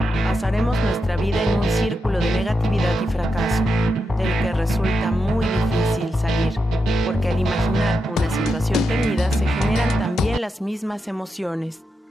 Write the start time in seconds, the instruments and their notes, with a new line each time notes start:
0.00 picked electric bass A1
0.14 distorted electric guitar A2 E3 A3
0.30 muted distorted electric guitar stroke
0.44 picked electric bass A1
0.58 muted distorted electric guitar stroke
0.73 distorted electric guitar A2 E3 A3
1.03 picked electric bass F#1
1.18 muted distorted electric guitar stroke
1.33 distorted electric guitar A2 E3 A3
1.46 picked electric bass A1
1.60 picked electric bass A1, distorted electric guitar A2 E3 A3
1.91 muted distorted electric guitar stroke
2.04 picked electric bass A1
2.21 distorted electric guitar A2 E3 A3
2.35 muted distorted electric guitar stroke
2.49 picked electric bass A1
2.64 muted distorted electric guitar stroke
2.78 distorted electric guitar A2 E3 A3
3.08 picked electric bass F#1
3.23 muted distorted electric guitar stroke
3.37 distorted electric guitar A2 E3 A3
3.51 picked electric bass A1
3.65 picked electric bass A1, distorted electric guitar A2 E3 A3
3.95 muted distorted electric guitar stroke
4.10 picked electric bass A1
4.24 distorted electric guitar A2 E3 A3
4.40 muted distorted electric guitar stroke
4.53 picked electric bass A1
4.70 muted distorted electric guitar stroke
4.84 distorted electric guitar A2 E3 A3
5.11 picked electric bass F#1
5.28 muted distorted electric guitar stroke
5.42 distorted electric guitar A2 E3 A3
5.56 picked electric bass A1
5.70 picked electric bass A1, distorted electric guitar A2 E3 A3
6.01 muted distorted electric guitar stroke
6.13 picked electric bass A1
6.29 distorted electric guitar A2 E3 A3
6.44 muted distorted electric guitar stroke
6.56 picked electric bass A1
6.72 muted distorted electric guitar stroke
6.87 distorted electric guitar A2 E3 A3
7.14 picked electric bass F#1
7.30 muted distorted electric guitar stroke
7.45 distorted electric guitar A2 E3 A3
7.58 picked electric bass A1
7.73 picked electric bass A1, distorted electric guitar A2 E3 A3
8.04 muted distorted electric guitar stroke
8.16 picked electric bass A1, kick, closed hi-hat, tambourine
8.31 distorted electric guitar D3 A3 D4
8.46 muted distorted electric guitar stroke, snare, closed hi-hat, tambourine
8.59 picked electric bass A1
8.74 muted distorted electric guitar stroke, snare, closed hi-hat, tambourine
8.89 distorted electric guitar D3 A3 D4
9.03 closed hi-hat, tambourine
9.17 picked electric bass C#2, tambourine
9.32 muted distorted electric guitar stroke, closed hi-hat, tambourine
9.46 distorted electric guitar D3 A3 D4
9.60 picked electric bass A1, closed hi-hat, tambourine
9.75 picked electric bass A1, distorted electric guitar D3 A3 D4, tambourine
9.90 closed hi-hat
10.04 muted distorted electric guitar stroke
10.18 picked electric bass A1, kick, closed hi-hat, tambourine
10.33 distorted electric guitar D3 A3 D4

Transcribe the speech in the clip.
pasaremos nuestra vida en un círculo de negatividad y fracaso, del que resulta muy difícil salir, porque al imaginar una situación temida se generan también las mismas emociones.